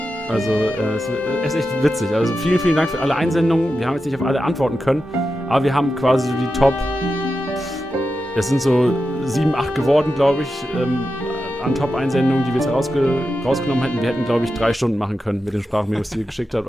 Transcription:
Already playing: upright piano A#1 A#3 C4, viola A4, violin F5
0.31 upright piano C2, viola G4, violin D#5
0.79 upright piano C4, violin C5
1.26 upright piano A#3, viola A4
1.74 upright piano C4
2.22 upright piano A#1, viola G4, violin D5
2.72 upright piano D4 G4
3.21 upright piano F2, viola F4, violin A4
3.71 upright piano C4 F4
4.19 upright piano C2, marimba C4, viola G4
4.43 marimba D#4
4.66 upright piano G3, marimba C5
5.13 upright piano F3 F5, marimba C4
5.61 upright piano G3, marimba G4
5.84 marimba C4
6.07 upright piano G2 D#5, marimba G4, violin G4
6.31 marimba D#4
6.54 upright piano G3, marimba C4
6.78 marimba C5
7.01 upright piano F3, marimba D#4
7.24 marimba C4
7.47 upright piano G3 D5
7.71 marimba D#4
7.93 upright piano G2 C5, viola G4, marimba G4, violin A#4
8.18 marimba A#4
8.40 upright piano G3, marimba G5
8.86 upright piano F3, marimba G4, violin A4
9.33 upright piano G3, violin G4, marimba D5
9.57 marimba G4
9.79 upright piano D3 A#4, violin D4, marimba D5
10.04 marimba A#4
10.26 upright piano G3, violin F4, marimba G4
10.51 marimba G5
10.73 upright piano F3, violin G4, marimba A#4
10.97 marimba G4
11.20 upright piano G3, violin A#4
11.43 marimba A#4
11.66 upright piano A1, marimba D4, violin A4
11.90 marimba F4
12.12 upright piano F3, violin G4, marimba C5
12.58 upright piano D#3 D5, marimba D4, viola F4, violin A4
13.04 upright piano F3, violin F4, marimba A4
13.28 marimba D4
13.50 upright piano A#1 C5, violin F4, marimba A#5
13.74 marimba F5
13.97 upright piano A#3, violin D#4, marimba A#4
14.20 marimba C6
14.43 upright piano A3, violin F4, marimba F5
14.66 marimba A#4

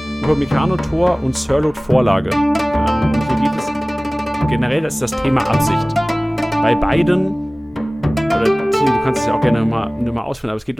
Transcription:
Already playing: upright bass D2, cello D2, oud D4, violin D5
0.24 darbuka tek, frame drum
0.51 upright bass D2, frame drum, darbuka dum
0.79 darbuka tek, frame drum
1.07 darbuka tek, frame drum
1.35 darbuka tek
1.49 darbuka ka
1.63 darbuka tek
1.77 darbuka ka
1.89 cello D2, upright bass D2, frame drum, darbuka dum
2.31 oud D4, darbuka ka
2.55 oud E4
2.59 oud D4
2.73 upright bass D2, darbuka tek, frame drum
2.87 oud C4
3.02 upright bass D2, frame drum, darbuka dum
3.14 oud D4
3.21 oud D4
3.29 upright bass D2, oud D4, darbuka tek, frame drum
3.37 oud D4
3.45 oud D4
3.53 oud D4
3.58 oud D4, darbuka tek, frame drum
3.67 oud D4
3.75 oud D4
3.81 oud D4
3.88 oud D4
3.98 oud D4
4.05 oud D4
4.12 oud D4, darbuka ka
4.19 oud D4
4.26 oud D4
4.34 oud D4
4.41 upright bass D2, frame drum, darbuka dum
4.97 darbuka ka
5.12 oud C4
5.25 darbuka tek, frame drum
5.40 oud D4
5.45 oud C4
5.52 upright bass A1, oud D4, frame drum, darbuka dum
5.67 oud E4
5.81 frame drum
5.96 oud F4
6.09 oud E4, darbuka tek, frame drum
6.38 oud D4
6.42 oud E4
6.52 oud D4
6.91 cello D2, upright bass D2, darbuka dum, frame drum
7.34 darbuka ka
7.48 darbuka ka
7.76 upright bass D2, darbuka tek, frame drum
8.03 upright bass D2, darbuka dum, frame drum
8.17 oud E4
8.30 upright bass D2, oud F4, darbuka tek, frame drum
8.45 oud G4
8.59 darbuka tek, frame drum
8.73 oud A4
8.87 oud G4
9.16 oud D4
9.42 upright bass D2, frame drum, darbuka dum
9.71 darbuka ka
9.85 darbuka ka
9.98 darbuka ka

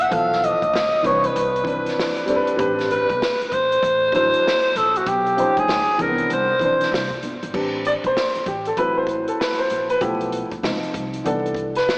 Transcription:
0.00 alto saxophone F#5, closed hi-hat
0.09 upright bass B1, grand piano E3 F3 B3 A4, kick, closed hi-hat
0.13 alto saxophone F5
0.33 snare
0.44 alto saxophone D#5, closed hi-hat
0.62 upright bass D2, kick, closed hi-hat
0.73 upright bass C#2, snare
0.94 muted upright bass stroke
1.02 upright bass C2, grand piano E3 C4 D4 B4, kick, closed hi-hat
1.06 alto saxophone C#5
1.24 alto saxophone B4, closed hi-hat
1.36 upright bass C2, closed hi-hat
1.56 closed hi-hat
1.63 grand piano E3 C4 D4 B4, kick, closed hi-hat
1.86 snare, closed hi-hat
1.99 snare
2.16 closed hi-hat
2.26 grand piano G3 C4 D4 A4, closed hi-hat
2.36 grand piano B4
2.47 closed hi-hat
2.57 upright bass A1, grand piano G3 C4 D4 B4, kick, closed hi-hat
2.79 snare, closed hi-hat
2.90 alto saxophone B4, closed hi-hat
3.10 upright bass B1, kick, closed hi-hat
3.22 snare
3.41 muted upright bass stroke, closed hi-hat
3.49 upright bass A1, alto saxophone B4, kick, closed hi-hat
3.54 alto saxophone C5
3.72 closed hi-hat
3.83 upright bass A1, kick, closed hi-hat
4.12 grand piano F#3 D4 E4 C5, alto saxophone C5, kick, closed hi-hat
4.34 closed hi-hat
4.48 snare
4.75 upright bass A#1, alto saxophone A4, closed hi-hat
4.96 alto saxophone F#4, closed hi-hat
5.06 upright bass B1, alto saxophone G4, kick, closed hi-hat
5.26 closed hi-hat
5.36 grand piano F3 C#4 D#4 C5, closed hi-hat
5.57 upright bass D2, alto saxophone G#4, kick, closed hi-hat
5.68 upright bass C#2, snare
5.87 muted upright bass stroke
5.98 upright bass C2, grand piano E3 C4 D4 G#4, alto saxophone A#4, kick, closed hi-hat
6.08 grand piano B3
6.18 closed hi-hat
6.30 upright bass C2, alto saxophone C5, closed hi-hat
6.59 upright bass B1, grand piano E3 C4 D4, kick, closed hi-hat
6.64 grand piano C5
6.81 snare, closed hi-hat
6.92 upright bass C2, snare
7.10 kick, closed hi-hat
7.22 upright bass G1, closed hi-hat
7.43 upright bass G#1, closed hi-hat
7.53 upright bass A1, grand piano G3 C4 D4 B4, kick, crash
7.85 grand piano D5, closed hi-hat
8.04 upright bass B1, grand piano C5, kick, closed hi-hat
8.17 snare
8.35 muted upright bass stroke, closed hi-hat
8.46 upright bass A1, grand piano G4, kick, closed hi-hat
8.65 grand piano A4, closed hi-hat
8.77 upright bass A1, grand piano F#3 C4 E4 B4, kick, closed hi-hat
8.98 grand piano C5
9.07 kick, closed hi-hat
9.28 grand piano A4, closed hi-hat
9.40 grand piano B4, snare
9.58 grand piano C5, closed hi-hat
9.70 upright bass A#1, closed hi-hat
9.89 grand piano B4, closed hi-hat
10.01 upright bass B1, grand piano F3 A3 B3 E4 G4, kick, closed hi-hat
10.21 closed hi-hat
10.32 closed hi-hat
10.52 upright bass D2, kick, closed hi-hat
10.63 upright bass C#2, grand piano F3 C4 D#4, snare
10.83 muted upright bass stroke, closed hi-hat
10.94 upright bass C2, kick, closed hi-hat
11.13 closed hi-hat
11.24 upright bass C2, grand piano E3 B3 D4 A4, closed hi-hat
11.46 closed hi-hat
11.54 kick, closed hi-hat
11.75 grand piano B4, snare, closed hi-hat
11.89 snare

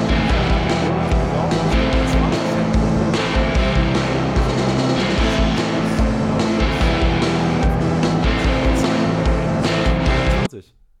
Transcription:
Already playing: overdriven electric guitar E3, transistor combo organ A4 C5 E5
0.09 fingered electric bass F1, overdriven electric guitar A3 C4 E4, kick
0.13 overdriven electric guitar A2 E3
0.27 fingered electric bass E1, overdriven electric guitar E3 G3 B3, transistor combo organ G4 B4 E5, kick, open hi-hat
0.33 overdriven electric guitar E4
0.50 fingered electric bass E1, kick
0.69 fingered electric bass E1, transistor combo organ G4 B4 E5, snare, open hi-hat
1.10 fingered electric bass E1, transistor combo organ G4 B4 E5, kick, open hi-hat
1.31 fingered electric bass E1, transistor combo organ G4 B4 E5
1.50 fingered electric bass G#1, transistor combo organ G4 B4 E5, snare, open hi-hat
1.71 fingered electric bass A1, overdriven electric guitar A2 E3 A3 C4, transistor combo organ A4 C5 E5, kick
1.75 overdriven electric guitar E4
1.92 fingered electric bass A1, kick, open hi-hat
2.13 kick
2.32 fingered electric bass A2, transistor combo organ A4 C5 E5, snare, open hi-hat
2.55 fingered electric bass A1
2.73 fingered electric bass A1, transistor combo organ A4 C5 E5, kick, open hi-hat
2.93 fingered electric bass G1, transistor combo organ A4 C5 E5
3.14 fingered electric bass A1, overdriven electric guitar A2 E3 A3 C4, transistor combo organ A4 C5 E5, snare, open hi-hat
3.19 overdriven electric guitar E4
3.35 fingered electric bass D2, kick
3.55 fingered electric bass C2, overdriven electric guitar C3 E3, transistor combo organ G4 C5 E5, kick, open hi-hat
3.59 overdriven electric guitar G3 C4 E4
3.75 fingered electric bass C2, kick
3.95 fingered electric bass C2, transistor combo organ G4 C5 E5, snare, open hi-hat
4.35 fingered electric bass C2, transistor combo organ G4 C5 E5, kick, snare
4.47 snare
4.57 fingered electric bass C2, transistor combo organ G4 C5 E5, snare
4.68 snare
4.77 fingered electric bass C3, transistor combo organ G4 C5 E5, snare
4.88 snare
4.96 fingered electric bass B1, overdriven electric guitar G3 C4 E4, snare
5.00 overdriven electric guitar C3 E3
5.09 snare
5.16 fingered electric bass A1, overdriven electric guitar A2 E3 A3, transistor combo organ A4 C5 E5, kick, open hi-hat, crash
5.20 overdriven electric guitar C4 E4
5.38 kick
5.58 fingered electric bass A2, transistor combo organ A4 C5 E5, snare, open hi-hat
5.79 fingered electric bass A1
5.96 fingered electric bass A1, transistor combo organ A4 C5 E5, kick, open hi-hat
6.18 fingered electric bass G1, transistor combo organ A4 C5 E5
6.35 fingered electric bass A1, transistor combo organ A4 C5 E5
6.39 snare, open hi-hat
6.60 fingered electric bass D2, overdriven electric guitar E3 A3 C4 E4, kick
6.64 overdriven electric guitar A2
6.79 fingered electric bass E1, overdriven electric guitar E3 G3 B3, transistor combo organ G4 B4 E5, kick, open hi-hat
6.84 overdriven electric guitar E4
7.01 fingered electric bass E1, kick
7.19 fingered electric bass E1, transistor combo organ G4 B4 E5, snare, open hi-hat
7.60 fingered electric bass E1, transistor combo organ G4 B4 G5, kick, open hi-hat
7.83 fingered electric bass E1, transistor combo organ G4 B4 E5
8.03 fingered electric bass G#1, transistor combo organ G4 B4 E5, snare, open hi-hat
8.23 fingered electric bass A1, overdriven electric guitar A2 E3 A3 C4, transistor combo organ A4 C5 E5, kick
8.28 overdriven electric guitar E4
8.44 fingered electric bass A1, kick, open hi-hat
8.65 kick
8.83 fingered electric bass A2, transistor combo organ A4 C5 E5, snare, open hi-hat
9.06 fingered electric bass A1
9.25 fingered electric bass A1, transistor combo organ A4 C5 E5, kick, open hi-hat
9.45 fingered electric bass G1, transistor combo organ A4 C5 E5
9.64 fingered electric bass A1, overdriven electric guitar A2 E3 A3 C4 E4, transistor combo organ A4 C5 E5, snare, open hi-hat
9.86 fingered electric bass B1, kick
10.05 fingered electric bass C2, overdriven electric guitar C3 E3 G3 C4, transistor combo organ G4 C5 E5, kick, open hi-hat
10.10 overdriven electric guitar E4
10.26 fingered electric bass C2, kick

